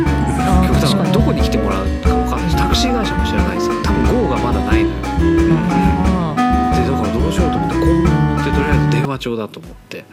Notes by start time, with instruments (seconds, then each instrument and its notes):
0.03 fingered electric bass C#2, nylon-string guitar C#3 F#3 A3 E4, clarinet D4, kick, cross-stick, ride
0.22 clarinet C#4 D4
0.31 clarinet C#4
0.37 clarinet B3, cross-stick, ride
0.51 fingered electric bass C#2, nylon-string guitar F#3 A3 E4, kick, ride
0.72 nylon-string guitar C#3, fingered electric bass C#3, clarinet A3, kick, cross-stick, ride
0.89 clarinet G3
1.04 nylon-string guitar F#3 A3 E4, clarinet F#3, cross-stick, ride
1.17 fingered electric bass C#3, clarinet A3, kick, ride
1.38 fingered electric bass B1, nylon-string guitar B3 D4 A4 C#5, kick, cross-stick, ride
1.56 nylon-string guitar D4 A4 C#5
1.70 cross-stick, ride
1.86 kick, ride
2.04 fingered electric bass B1, nylon-string guitar F#3 D4 A4 C#5, clarinet B3, kick, cross-stick, ride
2.36 clarinet D4, cross-stick, ride
2.50 fingered electric bass B1, nylon-string guitar A3 D4 F4, clarinet C#4, kick, ride
2.71 fingered electric bass A#1, nylon-string guitar A#2, clarinet A#3, kick, cross-stick, ride
2.88 clarinet C4
3.03 clarinet D4, cross-stick, ride
3.17 fingered electric bass F2, nylon-string guitar A3 D4 F4, kick, ride
3.38 fingered electric bass A#2, nylon-string guitar F3, kick, cross-stick, ride
3.55 nylon-string guitar A3 D4 F4, clarinet F4
3.70 cross-stick, ride
3.83 fingered electric bass A#1, nylon-string guitar G3 D4 E4, clarinet D4, kick, ride
4.04 fingered electric bass B1, nylon-string guitar B2, kick, cross-stick, ride
4.21 clarinet C#4
4.36 nylon-string guitar G3 D4 E4, cross-stick, ride
4.52 clarinet B3, kick, ride
4.70 fingered electric bass B1, nylon-string guitar B2 G3 D4 E4, clarinet E4, kick, cross-stick, ride
5.02 clarinet C#4, cross-stick, ride
5.16 fingered electric bass E2, nylon-string guitar G3 D4 E4, clarinet E4, kick, ride
5.37 fingered electric bass A1, nylon-string guitar A2, kick, cross-stick, ride
5.55 clarinet D4
5.69 nylon-string guitar G3 D4 E4, clarinet C#4, cross-stick, ride
5.83 fingered electric bass E2, kick, ride
6.04 fingered electric bass A2, nylon-string guitar E3 G3 D4 E4, kick, cross-stick, ride
6.37 clarinet B3, cross-stick, ride
6.50 fingered electric bass A2, nylon-string guitar G3 D4 E4, kick, ride
6.71 fingered electric bass E2, nylon-string guitar A2 G3 D4 E4, kick, cross-stick, ride
6.89 clarinet B3
7.03 clarinet A3, cross-stick, ride
7.18 nylon-string guitar G3 D4 E4, clarinet G3, kick, ride
7.37 fingered electric bass A1, nylon-string guitar E3, clarinet B3, kick, cross-stick, ride
7.55 fingered electric bass A1, nylon-string guitar G3 D4 E4, clarinet C#4
7.71 fingered electric bass B1, clarinet E4, cross-stick, ride
7.84 fingered electric bass C#2, kick, ride
8.04 fingered electric bass D2, nylon-string guitar D3 F#3 A3, clarinet D4, kick, cross-stick, ride
8.37 clarinet D4, cross-stick, ride
8.50 fingered electric bass A1, nylon-string guitar F#3 A3, kick, ride
8.71 nylon-string guitar A2, fingered electric bass D3, kick, cross-stick, ride